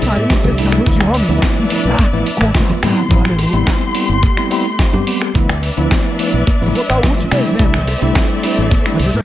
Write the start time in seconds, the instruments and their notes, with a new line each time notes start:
Already playing: string section C4 A4 D5 E5
0.02 fingered electric bass C2, open hi-hat, tambourine
0.16 fingered electric bass A2, closed hi-hat, tambourine
0.30 tine electric piano G3 A3 D4 G4, kick, snare, closed hi-hat, tambourine
0.44 fingered electric bass C2, closed hi-hat, tambourine, high bongo, low conga
0.58 tine electric piano G3 A3 D4 E4, open hi-hat, tambourine
0.72 finger snap, tambourine, high bongo
0.86 fingered electric bass D2, tine electric piano F3 A3 B3 E4, string section D4 B4 D5, kick, closed hi-hat, tambourine
1.01 finger snap, closed hi-hat, tambourine
1.14 open hi-hat, tambourine
1.28 fingered electric bass D2, tine electric piano F3 A3 B3 E4, closed hi-hat, tambourine
1.42 kick, snare, closed hi-hat, tambourine
1.70 tine electric piano F3 A3 B3 E4, open hi-hat, tambourine
1.85 fingered electric bass B1, closed hi-hat, tambourine
1.98 kick, closed hi-hat, tambourine, high conga
2.13 fingered electric bass A1, tine electric piano F3 A3 B3 E4, tambourine
2.26 open hi-hat, tambourine
2.41 fingered electric bass A1, finger snap, closed hi-hat, tambourine
2.54 tine electric piano F3 A3 B3 F4, kick, snare, closed hi-hat, tambourine
2.69 tambourine, low conga
2.82 fingered electric bass A2, tine electric piano G3 B3 C4 E4, string section A3 G4 C6, finger snap, open hi-hat, tambourine
2.97 closed hi-hat, tambourine
3.10 fingered electric bass A1, tine electric piano G3 B3 C4 E4, kick, closed hi-hat, tambourine
3.25 finger snap, closed hi-hat, tambourine
3.39 open hi-hat, tambourine, high bongo
3.53 fingered electric bass A1, tine electric piano G3 B3 C4 E4, closed hi-hat, tambourine
3.67 kick, snare, closed hi-hat, tambourine
3.81 closed hi-hat
3.94 tine electric piano G3 B3 C4 E4, open hi-hat, tambourine
4.09 fingered electric bass G1, closed hi-hat, tambourine
4.22 kick, closed hi-hat, tambourine, high conga
4.37 tine electric piano G3 B3 C4 E4, finger snap, closed hi-hat, tambourine
4.50 tine electric piano G3 B3 C4 E4, open hi-hat, tambourine
4.65 closed hi-hat, tambourine
4.79 kick, snare, closed hi-hat, tambourine
4.93 fingered electric bass G2, tine electric piano G3 B3 C4 G4, closed hi-hat, tambourine, high bongo, low conga
5.07 tine electric piano G3 B3 C4 G4, open hi-hat, tambourine
5.22 finger snap, tambourine, high bongo
5.34 fingered electric bass D2, tine electric piano F3 A3 B3 E4, string section D4 B4 D5 E5, kick, closed hi-hat, tambourine
5.49 finger snap, closed hi-hat, tambourine
5.63 open hi-hat, tambourine
5.77 fingered electric bass D2, tine electric piano F3 A3 B3 E4, closed hi-hat, tambourine
5.91 kick, snare, closed hi-hat, tambourine
6.18 tine electric piano F3 A3 B3 E4, open hi-hat, tambourine
6.33 fingered electric bass B1, closed hi-hat, tambourine
6.47 kick, closed hi-hat, tambourine, high conga
6.61 fingered electric bass A1, tine electric piano F3 A3 B3 E4, tambourine
6.75 open hi-hat, tambourine
6.90 fingered electric bass A1, finger snap, closed hi-hat, tambourine
7.03 tine electric piano F3 A3 B3 F4, kick, snare, closed hi-hat, tambourine
7.18 tambourine, low conga
7.31 fingered electric bass C3, tine electric piano G3 A3 D4 E4, string section C4 A4 D5, finger snap, open hi-hat, tambourine
7.46 closed hi-hat, tambourine
7.59 fingered electric bass C2, tine electric piano G3 A3 D4 E4, kick, closed hi-hat, tambourine
7.74 finger snap, closed hi-hat, tambourine
7.87 open hi-hat, tambourine, high bongo
8.01 fingered electric bass C2, tine electric piano G3 A3 D4 E4, closed hi-hat, tambourine
8.15 kick, snare, closed hi-hat, tambourine
8.30 closed hi-hat
8.43 tine electric piano G3 A3 D4 E4, open hi-hat, tambourine
8.58 fingered electric bass A1, closed hi-hat, tambourine
8.71 kick, closed hi-hat, tambourine, high conga
8.85 tine electric piano G3 A3 D4 E4, finger snap, closed hi-hat, tambourine
9.00 fingered electric bass C2, open hi-hat, tambourine
9.14 fingered electric bass A2, closed hi-hat, tambourine